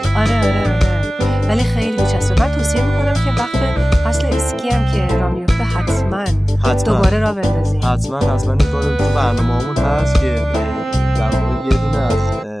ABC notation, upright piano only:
X:1
M:4/4
L:1/16
Q:"Swing 16ths" 1/4=77
K:G
V:1 name="Upright piano"
z2 [B,DGB] z3 [B,DGB] z3 [B,DGB] z3 [B,DGB] [GB] | z2 [CEAc] z3 [CEAc] z3 [CEAc] z3 [CEAc] [Ac] | z2 [B,DGB] z3 [B,DGB] z3 [B,DGB] z3 [B,DGB] [GB] | z2 [CEAc] z3 [CEAc] z3 [CEAc] z3 [CEAc] [Ac] |]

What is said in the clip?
بود. آره آره آره. ولی خیلی میچسبه. من توصیه می‌کنم که وقت فصل اسکی هم که را میفته حتما حتما. دوباره را بندازیم. حتما حتما. این کار تو برنامه همون هست که در واقع یه دونه از